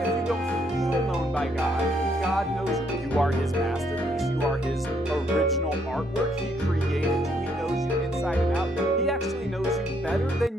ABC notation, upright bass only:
X:1
M:4/4
L:1/8
Q:1/4=138
K:Fm
V:1 name="Upright bass" clef=bass
F,,3 C,,3 E,,2- | E,,3 B,,,3 F,,,2- | F,,,3 C,,3 E,,2- | E,,3 B,,,3 F,,,2- |
F,,,3 C,,3 E,,2- | E,,3 B,,,3 F,,,2 |]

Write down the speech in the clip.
if you don't feel known by God, God knows you. You are His masterpiece. You are His original artwork. He created you. He knows you inside and out. He actually knows you better than